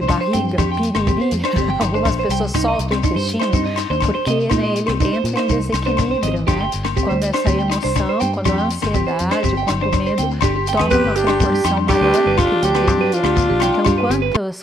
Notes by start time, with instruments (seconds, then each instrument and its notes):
Already playing: fingered electric bass C2
0.08 clean electric guitar D4, kick, cross-stick, low agogo, shekere
0.21 clean electric guitar C5
0.33 fingered electric bass G2, clean electric guitar C4 G5, closed hi-hat, shekere
0.48 shekere
0.58 fingered electric bass F2, clean electric guitar D4 G4, kick, cross-stick, low agogo, shekere
0.72 clean electric guitar G5, shekere
0.83 closed hi-hat, shekere
0.95 fingered electric bass G1, clean electric guitar A#3, cross-stick, low agogo, shekere
1.07 clean electric guitar C4 G4, kick, shekere
1.20 clean electric guitar C5, shekere
1.31 fingered electric bass F2, closed hi-hat, shekere
1.44 clean electric guitar D4 C5, cross-stick, low agogo, shekere
1.56 fingered electric bass G1, clean electric guitar C4 G4, kick, shekere
1.70 clean electric guitar G5
1.81 fingered electric bass G1, clean electric guitar D#4, cross-stick, closed hi-hat, low agogo, shekere
1.94 clean electric guitar D4 C5, shekere
2.05 fingered electric bass A#1, clean electric guitar D4, kick, cross-stick, low agogo, shekere
2.19 clean electric guitar C5, shekere
2.29 fingered electric bass C2, clean electric guitar G3 G5, closed hi-hat, shekere
2.44 shekere
2.54 fingered electric bass C2, clean electric guitar D#4, kick, cross-stick, low agogo, shekere
2.68 clean electric guitar D#5
2.79 fingered electric bass C2, closed hi-hat, shekere
2.91 clean electric guitar C4, cross-stick, low agogo
3.03 clean electric guitar D4 D#4, kick, shekere
3.15 fingered electric bass G2, clean electric guitar C5, shekere
3.28 closed hi-hat, shekere
3.40 clean electric guitar D#4 C5, cross-stick, low agogo, shekere
3.53 fingered electric bass G2, clean electric guitar C4 D#4, kick, shekere
3.65 clean electric guitar D#5, shekere
3.76 clean electric guitar D#4, cross-stick, closed hi-hat, low agogo, shekere
3.90 fingered electric bass D#2, clean electric guitar D4 C5, shekere
4.00 clean electric guitar D4, kick, cross-stick, low agogo, shekere
4.15 clean electric guitar C5
4.26 fingered electric bass C3, clean electric guitar C4 D#5, closed hi-hat, shekere
4.40 shekere
4.50 fingered electric bass A#2, clean electric guitar D#4, kick, cross-stick, low agogo, shekere
4.63 clean electric guitar D#5
4.76 closed hi-hat, shekere
4.87 fingered electric bass C2, clean electric guitar C4, cross-stick, low agogo
5.00 clean electric guitar D4 D#4, kick, shekere
5.13 clean electric guitar C5, shekere
5.24 fingered electric bass A#2, closed hi-hat, shekere
5.36 clean electric guitar D#4 C5, cross-stick, low agogo, shekere
5.49 fingered electric bass C2, clean electric guitar D#4, muted clean electric guitar stroke, kick, shekere
5.62 shekere
5.72 fingered electric bass C2, cross-stick, closed hi-hat, low agogo, shekere
5.86 clean electric guitar D4 C5, shekere
5.97 clean electric guitar D4, kick, cross-stick, low agogo, shekere
6.11 clean electric guitar C5
6.23 fingered electric bass G#1, clean electric guitar C4 D#5, closed hi-hat, shekere
6.36 shekere
6.47 fingered electric bass G1, clean electric guitar D4 G4, kick, cross-stick, low agogo, shekere
6.60 clean electric guitar G5
6.72 fingered electric bass G1, closed hi-hat, shekere
6.84 clean electric guitar A#3, cross-stick, low agogo
6.96 clean electric guitar C4 G4, kick, shekere
7.09 fingered electric bass D2, clean electric guitar C5, shekere
7.22 closed hi-hat, shekere
7.34 clean electric guitar D4 C5, cross-stick, low agogo, shekere
7.46 fingered electric bass D2, clean electric guitar C4 G4, kick, shekere
7.59 clean electric guitar G5, shekere
7.70 clean electric guitar D#4, cross-stick, closed hi-hat, low agogo, shekere
7.83 fingered electric bass C2, clean electric guitar D4 C5, shekere
7.96 clean electric guitar D4, kick, cross-stick, low agogo, shekere
8.09 clean electric guitar C5
8.20 fingered electric bass G2, clean electric guitar G5, muted clean electric guitar stroke, closed hi-hat, shekere
8.33 shekere
8.45 fingered electric bass F2, clean electric guitar D4 G4, kick, cross-stick, low agogo, shekere
8.58 clean electric guitar G5, shekere
8.70 closed hi-hat, shekere
8.82 fingered electric bass G1, clean electric guitar A#3, cross-stick, low agogo, shekere
8.94 clean electric guitar C4 G4, kick, shekere
9.07 clean electric guitar C5, shekere
9.19 fingered electric bass F2, closed hi-hat, shekere
9.31 clean electric guitar D4 C5, cross-stick, low agogo, shekere
9.43 fingered electric bass G1, clean electric guitar C4 G4, kick, shekere
9.57 clean electric guitar G5, shekere
9.68 fingered electric bass G1, clean electric guitar D#4, cross-stick, closed hi-hat, low agogo, shekere
9.81 clean electric guitar D4 C5
9.93 clean electric guitar D4, kick, cross-stick, low agogo, shekere
10.06 clean electric guitar C5, shekere
10.18 fingered electric bass D2, clean electric guitar C4 G5, closed hi-hat, shekere
10.31 shekere
10.41 fingered electric bass G1, clean electric guitar D4 G4, kick, cross-stick, low agogo, shekere
10.56 clean electric guitar G4
10.67 clean electric guitar G5, closed hi-hat, shekere
10.77 fingered electric bass F2, clean electric guitar B3 B4, cross-stick, low agogo
10.91 clean electric guitar C4 G4, trumpet G4, alto saxophone B4, kick, shekere
11.04 fingered electric bass G1, clean electric guitar B4
11.16 trumpet D4, clean electric guitar G4, alto saxophone G4, closed hi-hat, shekere
11.27 clean electric guitar D4 G4, cross-stick, low agogo
11.40 fingered electric bass G2, clean electric guitar B3, kick, shekere
11.54 clean electric guitar G4
11.64 fingered electric bass F2, clean electric guitar D#4 G5, cross-stick, closed hi-hat, low agogo, shekere
11.77 clean electric guitar D4
11.88 clean electric guitar D4 G4, trumpet D4, alto saxophone G4, kick, cross-stick, low agogo, shekere
12.01 fingered electric bass D2, clean electric guitar B4
12.14 clean electric guitar C4 G4, closed hi-hat, shekere
12.26 fingered electric bass G1, clean electric guitar B4
12.38 trumpet D4, alto saxophone F4, clean electric guitar G4, muted clean electric guitar stroke, kick, cross-stick, low agogo, shekere
12.51 clean electric guitar G4
12.63 fingered electric bass D2, trumpet D4, alto saxophone G4, clean electric guitar G5, closed hi-hat, shekere
12.75 clean electric guitar B3 B4, cross-stick, low agogo
12.88 fingered electric bass G2, clean electric guitar C4, kick, shekere
13.01 clean electric guitar B4
13.12 trumpet D4, alto saxophone F4, muted clean electric guitar stroke, closed hi-hat, shekere
13.24 fingered electric bass D2, clean electric guitar D4 G4, cross-stick, low agogo
13.36 clean electric guitar B3, kick, shekere
13.49 fingered electric bass B1, clean electric guitar G4
13.60 clean electric guitar D#4 G5, cross-stick, closed hi-hat, low agogo, shekere
13.74 clean electric guitar D4
13.85 fingered electric bass G2, clean electric guitar D4 G4, kick, cross-stick, low agogo, shekere
13.98 clean electric guitar B4
14.09 fingered electric bass G1, clean electric guitar C4 G4, closed hi-hat, shekere
14.22 clean electric guitar B4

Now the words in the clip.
barriga, piriri, algumas pessoas soltam o intestino, porque né, ele entra em desequilíbrio, né? Quando essa emoção, quando a ansiedade, quando o medo toma uma proporção maior do que deveria. Então, quantas,